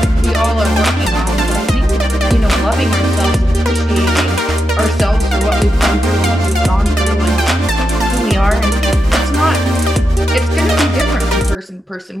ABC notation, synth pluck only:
X:1
M:4/4
L:1/16
Q:1/4=145
K:Cdor
V:1 name="Synth pluck"
f z2 d2 z2 g2 z a2 z a2 z | e2 z d z d2 z d2 z2 d2 z d- | d z2 B2 z2 B2 z B2 z B2 z | g2 z f z f2 z f2 z2 f2 z f- |
f z2 d2 z2 g2 z a2 z a2 z | e2 z d z d2 z d2 z2 d2 z d- | d z2 B2 z2 e2 z d2 z B2 z |]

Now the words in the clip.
we all are working on, but I think, you know, loving ourselves and appreciating ourselves for what we've come through and what we've gone through and who we are. And it's not, it's going to be different from person to person.